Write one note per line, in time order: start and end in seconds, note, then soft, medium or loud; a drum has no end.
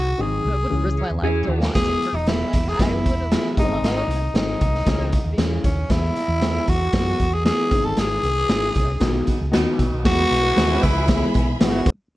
0.00 0.13 C2 medium
0.00 0.23 F#4 medium
0.18 0.38 G#1 medium
0.18 0.46 D#3 medium
0.18 0.46 C4 medium
0.18 0.46 G#4 medium
0.18 1.24 G#4 medium
0.45 0.64 C2 medium
0.70 1.01 C#2 medium
0.70 0.97 E3 medium
0.70 0.98 C#4 medium
0.70 0.98 G#4 medium
0.97 1.08 C#4 medium
0.97 1.08 E4 medium
0.97 1.08 G#4 medium
1.10 1.20 D#2 medium
1.22 1.42 E2 medium
1.22 1.50 E3 medium
1.22 1.50 C#4 medium
1.22 1.72 C#4 medium
1.22 1.72 E4 medium
1.22 1.72 G#4 loud
1.22 1.50 G#4 loud
1.47 1.68 D#2 medium
1.63 snare medium
1.75 1.95 E1 medium
1.75 2.02 E3 medium
1.75 2.03 B3 medium
1.75 2.17 G#4 loud
1.75 2.03 G#4 medium
1.75 kick medium
1.75 snare medium
1.75 closed hi-hat medium
2.02 closed hi-hat medium
2.12 2.42 E1 medium
2.12 2.29 D#4 medium
2.27 2.54 E3 medium
2.27 2.55 B3 medium
2.27 2.70 E4 medium
2.27 2.55 G#4 medium
2.27 snare medium
2.27 closed hi-hat medium
2.53 2.73 E1 medium
2.53 kick medium
2.53 closed hi-hat medium
2.67 2.80 G#4 loud
2.67 snare soft
2.79 3.06 F#1 medium
2.79 3.06 E3 medium
2.79 3.07 B3 medium
2.79 3.54 E4 medium
2.79 3.07 G#4 medium
2.79 kick medium
2.79 snare loud
2.79 closed hi-hat medium
3.06 3.35 E1 medium
3.06 kick medium
3.06 closed hi-hat medium
3.31 3.57 E3 medium
3.31 3.57 B3 medium
3.31 3.56 G#4 medium
3.31 snare loud
3.31 closed hi-hat medium
3.57 3.67 G#1 medium
3.57 4.19 D#3 medium
3.57 3.63 A3 soft
3.57 3.94 D#4 medium
3.57 4.19 G#4 medium
3.57 kick loud
3.57 closed hi-hat medium
3.63 4.22 C4 medium
3.69 3.79 G1 medium
3.82 4.02 G#1 medium
3.82 snare medium
3.82 closed hi-hat medium
3.97 4.32 D#4 medium
4.08 4.27 C2 medium
4.08 closed hi-hat medium
4.34 4.53 G#1 medium
4.34 4.61 D#3 medium
4.34 4.61 C4 medium
4.34 5.36 D#4 medium
4.34 4.62 G#4 medium
4.34 snare loud
4.34 closed hi-hat medium
4.61 4.81 C2 medium
4.61 kick medium
4.61 closed hi-hat medium
4.75 snare soft
4.86 5.16 C#2 loud
4.86 5.13 E3 medium
4.86 5.14 C#4 medium
4.86 5.14 G#4 medium
4.86 kick loud
4.86 snare loud
4.86 closed hi-hat medium
5.12 kick medium
5.12 closed hi-hat medium
5.25 5.35 D#2 medium
5.38 5.58 E2 medium
5.38 5.65 E3 medium
5.38 5.65 C#4 medium
5.38 5.65 G#4 medium
5.38 snare loud
5.38 closed hi-hat medium
5.64 5.84 D#2 medium
5.64 5.93 C#4 medium
5.64 kick loud
5.64 closed hi-hat medium
5.88 6.09 E2 medium
5.88 6.16 E3 medium
5.88 6.17 B3 medium
5.88 6.70 E4 loud
5.88 6.17 G#4 medium
5.88 kick medium
5.88 snare medium
5.88 closed hi-hat medium
6.16 closed hi-hat medium
6.28 6.58 E2 medium
6.41 6.68 E3 medium
6.41 6.69 B3 medium
6.41 6.69 G#4 medium
6.41 snare loud
6.41 closed hi-hat medium
6.67 6.87 E2 medium
6.67 7.35 F#4 loud
6.67 kick medium
6.67 closed hi-hat medium
6.93 7.13 F#2 medium
6.93 7.21 E3 medium
6.93 7.21 B3 medium
6.93 7.21 G#4 medium
6.93 kick loud
6.93 snare loud
6.93 closed hi-hat medium
7.19 7.49 E2 medium
7.19 kick medium
7.19 closed hi-hat medium
7.34 7.45 G#4 medium
7.45 7.71 E3 medium
7.45 7.71 B3 medium
7.45 7.71 G#4 medium
7.45 7.87 G#4 loud
7.45 snare loud
7.45 closed hi-hat medium
7.71 7.81 G#1 medium
7.71 8.34 D#3 medium
7.71 8.34 C4 medium
7.71 8.34 G#4 medium
7.71 kick loud
7.71 closed hi-hat medium
7.84 7.94 G1 medium
7.84 8.01 A4 medium
7.97 8.17 G#1 medium
7.97 9.54 G#4 loud
7.97 snare medium
7.97 closed hi-hat medium
8.23 8.43 C2 medium
8.23 closed hi-hat medium
8.49 8.69 G#1 medium
8.49 8.76 D#3 medium
8.49 8.77 C4 medium
8.49 8.77 G#4 medium
8.49 snare loud
8.49 closed hi-hat medium
8.75 8.95 C2 medium
8.75 kick medium
8.75 closed hi-hat medium
9.00 9.21 B1 loud
9.00 9.28 D#3 medium
9.00 9.28 B3 medium
9.00 9.29 F#4 medium
9.00 kick medium
9.00 snare loud
9.00 closed hi-hat medium
9.27 9.39 B3 medium
9.27 9.39 D#4 medium
9.27 9.39 F#4 medium
9.27 muted fingered electric bass stroke soft
9.27 kick medium
9.27 closed hi-hat medium
9.41 9.51 C#2 medium
9.52 9.64 D#2 medium
9.52 9.80 D#3 medium
9.52 9.79 B3 medium
9.52 10.03 B3 medium
9.52 10.03 D#4 medium
9.52 9.80 F#4 loud
9.52 10.03 F#4 medium
9.52 snare loud
9.52 closed hi-hat medium
9.79 9.89 B1 medium
9.79 kick medium
9.79 closed hi-hat medium
9.93 10.02 B1 medium
10.04 10.25 E2 medium
10.04 10.32 E3 medium
10.04 11.85 E3 medium
10.04 10.32 G#3 medium
10.04 11.90 G#3 medium
10.04 10.32 B3 medium
10.04 11.85 B3 medium
10.04 11.84 E4 medium
10.04 11.58 E4 medium
10.04 10.84 F#4 loud
10.04 10.32 G#4 medium
10.04 11.83 G#4 medium
10.04 11.58 G#4 medium
10.04 11.58 B4 medium
10.04 11.83 E5 medium
10.04 11.83 B5 medium
10.04 kick loud
10.04 snare medium
10.04 crash medium
10.31 10.51 B1 loud
10.31 closed hi-hat medium
10.56 10.76 D#2 medium
10.56 10.83 E3 medium
10.56 10.84 G#3 medium
10.56 10.84 B3 medium
10.56 10.84 G#4 medium
10.56 snare loud
10.56 closed hi-hat medium
10.82 11.22 C#2 medium
10.82 11.34 E4 medium
10.82 kick medium
10.82 closed hi-hat medium
11.08 11.36 E3 medium
11.08 11.36 G#3 medium
11.08 11.36 B3 medium
11.08 11.36 G#4 medium
11.08 kick loud
11.08 snare loud
11.08 closed hi-hat medium
11.34 11.54 B1 medium
11.34 kick loud
11.34 closed hi-hat medium
11.60 11.80 G1 medium
11.60 11.86 E3 medium
11.60 11.86 G#3 medium
11.60 11.86 B3 medium
11.60 11.90 F#4 medium
11.60 11.87 G#4 medium
11.60 snare loud
11.60 closed hi-hat medium
11.86 11.90 G#1 loud
11.86 11.90 D#3 medium
11.86 11.90 G#3 medium
11.86 11.90 C4 medium
11.86 11.90 D#4 medium
11.86 11.90 G#4 medium
11.86 11.90 C5 medium
11.86 11.90 D#5 loud
11.86 11.90 C6 loud
11.86 kick loud
11.86 closed hi-hat medium